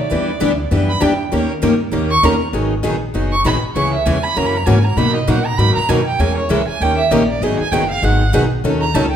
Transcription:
Already playing: violin D5
0.10 upright bass E2, steel-string acoustic guitar E3 G3 B3 D4 E4 G4 B4
0.40 upright bass D2, steel-string acoustic guitar E3 G3 B3 D4 E4 G4 B4
0.71 upright bass F#2, steel-string acoustic guitar E3 G3 B3 D4 E4 G4 B4
0.90 violin B5
1.01 upright bass E2, steel-string acoustic guitar E3 G3 B3 D4 E4 G4 B4, violin G5
1.32 upright bass D#2, steel-string acoustic guitar D#3 A#3 C#4 G4 A#4
1.62 upright bass G2, steel-string acoustic guitar D#3 A#3 C#4 G4 A#4
1.91 upright bass D#2, steel-string acoustic guitar D#3 A#3 C#4 G4 A#4
2.11 violin C#6
2.23 upright bass E2, steel-string acoustic guitar D#3 A#3 C#4 G4 A#4, violin A#5
2.53 upright bass G#1, steel-string acoustic guitar D#3 F#3 B3 D#4 G#4
2.83 upright bass A#1, steel-string acoustic guitar D#3 F#3 B3 D#4 G#4
3.14 upright bass F#1, steel-string acoustic guitar D#3 F#3 B3 D#4 G#4
3.32 violin C#6
3.44 upright bass A#1, steel-string acoustic guitar D#3 F#3 B3 D#4 G#4, violin B5
3.63 muted upright bass stroke
3.75 upright bass C#2, steel-string acoustic guitar C#3 E3 G#3 B3 C#4 E4 G#4, violin C#6
3.94 violin E5
4.06 upright bass E2, steel-string acoustic guitar C#3 E3 G#3 B3 C#4 E4 G#4, violin G#5
4.24 violin B5
4.35 upright bass F#2, steel-string acoustic guitar C#3 E3 F#3 A#3 C#4 E4 F#4 A#4, violin A#5
4.47 violin B5
4.57 violin A#5
4.66 upright bass G#2, steel-string acoustic guitar C#3 E3 F#3 A#3 C#4 E4 F#4 A#4, violin G#5
4.84 violin A#5
4.97 upright bass B2, steel-string acoustic guitar B2 D#3 F#3 A#3 B3 D#4 F#4 A#4, violin B5
5.16 violin D#5
5.27 upright bass A#2, steel-string acoustic guitar B2 D#3 F#3 A#3 B3 D#4 F#4 A#4, violin F#5
5.46 violin A#5
5.58 upright bass G#2, steel-string acoustic guitar B2 D#3 F#3 A#3 B3 D#4 F#4 A#4, violin B5
5.75 violin A#5, muted upright bass stroke
5.89 upright bass F#2, steel-string acoustic guitar B2 D#3 F#3 A#3 B3 D#4 F#4 A#4, violin G#5
6.07 violin G5
6.19 upright bass E2, steel-string acoustic guitar E3 G#3 C#4 G#4 A#4, violin G#5
6.38 violin C#5
6.49 upright bass C#2, steel-string acoustic guitar E3 G#3 C#4 G#4 A#4, violin E5
6.68 violin G#5, muted upright bass stroke
6.80 upright bass D#2, steel-string acoustic guitar D#3 A#3 C#4 G4 A#4, violin G5
6.98 violin E5
7.11 upright bass A#1, steel-string acoustic guitar D#3 A#3 C#4 G4 A#4, violin D#5
7.28 violin D5
7.41 upright bass G#1, steel-string acoustic guitar D#3 F#3 B3 D#4 G#4, violin D#5
7.59 violin G#5, muted upright bass stroke
7.72 upright bass F#1, steel-string acoustic guitar D#3 F#3 B3 D#4 G#4, violin G5
7.90 violin F5
8.03 upright bass G#1, steel-string acoustic guitar D#3 F#3 B3 D#4 G#4, violin F#5
8.33 upright bass B1, steel-string acoustic guitar D#3 F#3 B3 D#4 G#4
8.64 upright bass D#2, steel-string acoustic guitar D#3 F#3 C#4 D#4 A4
8.81 violin A#5
8.94 upright bass C#2, steel-string acoustic guitar D#3 F#3 C#4 D#4 A4, violin A5
9.11 violin G5

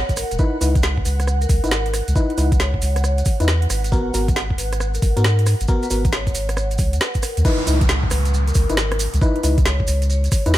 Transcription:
Already playing: vibraphone C#5, ambient pad F#5
0.09 sub bass G#1, kick, closed hi-hat, maracas
0.17 vibraphone A#4, cross-stick, open hi-hat, maracas
0.31 sub bass D#1, closed hi-hat, maracas
0.39 fm electric piano D#4 E4 B4, vibraphone B4, kick, maracas
0.61 sub bass C#2, fm electric piano D#4 E4 B4, open hi-hat, maracas
0.75 kick, closed hi-hat, maracas
0.83 snare, maracas
0.98 kick
1.05 sub bass C#2, vibraphone B4, open hi-hat, maracas
1.20 cross-stick, closed hi-hat, maracas
1.27 cross-stick, maracas
1.41 vibraphone A#4, closed hi-hat, maracas
1.49 sub bass C#2, kick, open hi-hat, maracas
1.64 sub bass G#1, fm electric piano D#4 E4 B4, closed hi-hat, maracas
1.71 vibraphone A#4, snare, maracas
1.86 closed hi-hat
1.94 cross-stick, open hi-hat, maracas
2.08 sub bass C#2, closed hi-hat, maracas
2.16 fm electric piano D#4 E4 B4, kick, maracas
2.30 vibraphone B4, closed hi-hat
2.38 sub bass C#2, fm electric piano D#4 E4 B4, open hi-hat, maracas
2.52 kick, closed hi-hat, maracas
2.60 vibraphone C#5, snare, maracas
2.74 kick
2.82 sub bass C#2, open hi-hat, maracas
2.96 cross-stick, closed hi-hat, maracas
3.04 vibraphone C#5, cross-stick, maracas
3.18 closed hi-hat, maracas
3.25 kick, open hi-hat, maracas
3.40 sub bass E2, fm electric piano D#4 E4 B4, closed hi-hat, maracas
3.48 vibraphone B4, snare, maracas
3.62 closed hi-hat
3.70 sub bass G#1, vibraphone B4, cross-stick, open hi-hat, maracas
3.84 closed hi-hat, maracas
3.92 fm electric piano B3 F#4 A#4, vibraphone B4, kick, maracas
4.14 sub bass G#1, fm electric piano B3 F#4 A#4, open hi-hat, maracas
4.28 kick, closed hi-hat, maracas
4.36 snare, maracas
4.50 kick
4.58 sub bass G#1, vibraphone B4, open hi-hat, maracas
4.73 cross-stick, closed hi-hat, maracas
4.80 cross-stick, maracas
4.94 vibraphone A#4, closed hi-hat, maracas
5.02 sub bass G#1, kick, open hi-hat, maracas
5.17 sub bass G#2, fm electric piano B3 F#4 A#4, closed hi-hat, maracas
5.24 vibraphone A#4, snare, maracas
5.39 closed hi-hat
5.46 cross-stick, open hi-hat, maracas
5.60 sub bass G#1, closed hi-hat, maracas
5.68 fm electric piano B3 F#4 A#4, kick, maracas
5.83 vibraphone B4, closed hi-hat, maracas
5.90 sub bass G#1, fm electric piano B3 F#4 A#4, open hi-hat, maracas
6.05 kick, closed hi-hat, maracas
6.12 vibraphone C#5, snare, maracas
6.27 kick, closed hi-hat, maracas
6.35 sub bass G#1, open hi-hat, maracas
6.49 cross-stick, closed hi-hat, maracas
6.57 vibraphone C#5, cross-stick, maracas
6.71 closed hi-hat, maracas
6.78 sub bass C#2, kick, open hi-hat, maracas
6.93 sub bass D#2, closed hi-hat, maracas
7.01 vibraphone B4, snare, maracas
7.14 kick, closed hi-hat, maracas
7.23 vibraphone A#4, cross-stick, open hi-hat, maracas
7.37 sub bass D#2, closed hi-hat, maracas
7.45 fm electric piano D#4 E4 B4, vibraphone B4, kick, crash, downlifter, maracas
7.67 sub bass C#2, fm electric piano D#4 E4 B4, open hi-hat, maracas
7.81 kick, closed hi-hat, maracas
7.89 snare, maracas
8.03 kick
8.10 sub bass C#2, vibraphone B4, cross-stick, open hi-hat, maracas
8.25 closed hi-hat, maracas
8.34 maracas
8.47 vibraphone A#4, closed hi-hat, maracas
8.55 sub bass C#2, kick, cross-stick, open hi-hat, maracas
8.70 sub bass G#1, fm electric piano D#4 E4 B4, closed hi-hat, maracas
8.77 vibraphone A#4, snare, maracas
8.92 cross-stick, closed hi-hat
8.99 open hi-hat, maracas
9.14 sub bass C#2, closed hi-hat, maracas
9.21 fm electric piano D#4 E4 B4, kick, maracas
9.36 vibraphone B4, closed hi-hat
9.43 sub bass C#2, fm electric piano D#4 E4 B4, open hi-hat, maracas
9.58 kick, closed hi-hat, maracas
9.66 vibraphone C#5, snare, maracas
9.80 kick
9.87 sub bass C#2, open hi-hat, maracas
10.02 closed hi-hat, maracas
10.10 vibraphone C#5, maracas
10.24 closed hi-hat, maracas
10.32 kick, cross-stick, open hi-hat, maracas
10.46 sub bass E2, fm electric piano D#4 E4 B4, closed hi-hat, maracas
10.54 vibraphone B4, snare, maracas

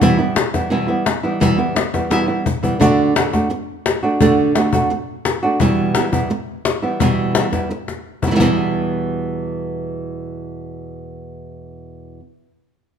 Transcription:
0.01 nylon-string guitar E2 B2 E3 G3 B3 E4, cajon bass
0.18 nylon-string guitar E3 G3 B3 E4
0.36 muted nylon-string guitar stroke, cajon slap
0.54 nylon-string guitar E3 G3 B3 E4, cajon bass, cajon slap
0.70 nylon-string guitar E2 B2 E3 G3 B3 E4
0.88 nylon-string guitar E3 G3 B3 E4
1.06 muted nylon-string guitar stroke, cajon slap
1.23 nylon-string guitar E3 G3 B3 E4
1.40 nylon-string guitar E2 B2 E3 G3 B3 E4, cajon bass
1.58 nylon-string guitar E3 G3 B3 E4
1.76 muted nylon-string guitar stroke, cajon slap
1.93 nylon-string guitar E3 G3 B3 E4, cajon bass, cajon slap
2.10 nylon-string guitar E2 B2 E3 G3 B3 E4, cajon slap
2.28 nylon-string guitar E3 G3 B3 E4
2.46 muted nylon-string guitar stroke, cajon bass
2.63 nylon-string guitar E3 G3 B3 E4, cajon bass
2.80 nylon-string guitar D3 A3 D4 F#4, cajon bass
3.16 nylon-string guitar D3 A3 D4 F#4, cajon slap
3.33 nylon-string guitar A3 D4 F#4, cajon bass, cajon slap
3.50 muted nylon-string guitar stroke, cajon slap
3.86 cajon slap
4.03 nylon-string guitar A3 D4 F#4
4.20 nylon-string guitar D3 A3 D4 F#4, cajon bass
4.55 nylon-string guitar D3 A3 D4 F#4, cajon slap
4.73 nylon-string guitar A3 D4 F#4, cajon bass
4.90 muted nylon-string guitar stroke
5.25 cajon slap
5.43 nylon-string guitar A3 D4 F#4, cajon slap
5.60 nylon-string guitar E2 B2 E3 G3 B3 E4, cajon bass
5.95 nylon-string guitar E3 G3 B3 E4, cajon slap
6.12 nylon-string guitar E3 G3 B3 E4, cajon bass
6.30 muted nylon-string guitar stroke, cajon slap
6.65 cajon slap
6.82 nylon-string guitar E3 G3 B3 E4
7.00 nylon-string guitar E2 B2 E3 G3 B3 E4, cajon bass
7.35 nylon-string guitar E3 G3 B3 E4, cajon slap
7.52 nylon-string guitar E3 G3 B3 E4, cajon bass, cajon slap
7.70 muted nylon-string guitar stroke
7.88 cajon slap
8.22 nylon-string guitar E3 G3 B3 E4, cajon bass
8.26 nylon-string guitar B2 G3 B3 E4
8.31 nylon-string guitar B2 E3 G3 B3 E4
8.35 nylon-string guitar B2 E3 G3 B3 E4
8.40 nylon-string guitar E2 B2 E3 G3 B3 E4, cajon bass

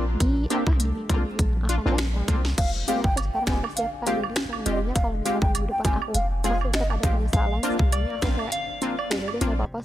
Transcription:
Already playing: sub bass A#1
0.20 sub bass A#1, kick, closed hi-hat
0.50 synth stab A#3 C4 D4 G4, closed hi-hat
0.67 sub bass C2, kick
0.80 closed hi-hat
1.09 sub bass C2, synth stab A#3 C4 D4 F4, kick, closed hi-hat
1.39 sub bass A#1, kick, closed hi-hat
1.69 synth stab D4 F4, closed hi-hat
1.85 sub bass A#1, synth stab A#3 C4 D4 F4
1.98 finger snap, cross-stick, snare, closed hi-hat
2.28 sub bass C2, synth stab A#3 C4 D4 F4, kick, closed hi-hat
2.45 snare
2.58 sub bass F1, flute F5, kick, closed hi-hat, crash
2.87 synth stab G#3 C4 F4 G4, flute F5, closed hi-hat, cabasa
3.04 sub bass G1, flute G5, kick
3.17 closed hi-hat, high woodblock
3.34 flute G5
3.47 sub bass F1, synth stab G#3 C4 F4 G4, flute G#5, finger snap, kick, snare, closed hi-hat, cabasa
3.64 high woodblock
3.77 flute F5, closed hi-hat
4.06 synth stab G#3 C4 F4 G4, flute F5, closed hi-hat, cabasa
4.23 high woodblock
4.36 finger snap, cross-stick, snare, closed hi-hat
4.53 high woodblock
4.66 sub bass F1, synth stab G#3 C4 F4 G4, flute D#5, closed hi-hat, cabasa
4.95 sub bass F1, flute F5, kick, closed hi-hat
5.25 synth stab G#3 C4 F4 G4, flute F5, closed hi-hat, cabasa
5.42 sub bass G1, flute G5, kick
5.55 closed hi-hat, high woodblock
5.72 flute G5
5.84 sub bass G1, synth stab G#3 C4 F4 G4, flute G#5, kick, closed hi-hat, cabasa
6.02 high woodblock
6.14 sub bass F1, flute F5, closed hi-hat
6.44 synth stab G#3 C4 F4 G#4, flute F5, closed hi-hat, cabasa
6.61 sub bass G1, high woodblock
6.74 flute D#5, finger snap, cross-stick, snare, closed hi-hat
6.90 high woodblock
7.03 sub bass A#1, synth stab G#3 C4 F4 G4, flute F5, kick, closed hi-hat, cabasa
7.33 sub bass A#1, synth bell F5, kick, closed hi-hat
7.63 synth stab A#3 C4 D4 F4, closed hi-hat, cabasa
7.79 sub bass C2, kick
7.92 synth bell D5, closed hi-hat, high woodblock
8.22 sub bass A#1, synth stab A#3 C4 D4 F4, synth bell F5, finger snap, kick, snare, closed hi-hat, cabasa
8.39 high woodblock
8.52 synth bell F5, closed hi-hat
8.82 synth stab A#3 C4 D4 F4, closed hi-hat, cabasa
8.98 synth bell D5, high woodblock
9.11 finger snap, cross-stick, snare, closed hi-hat
9.28 high woodblock
9.41 sub bass A#1, synth stab A#3 C4 D4 F4, closed hi-hat, cabasa

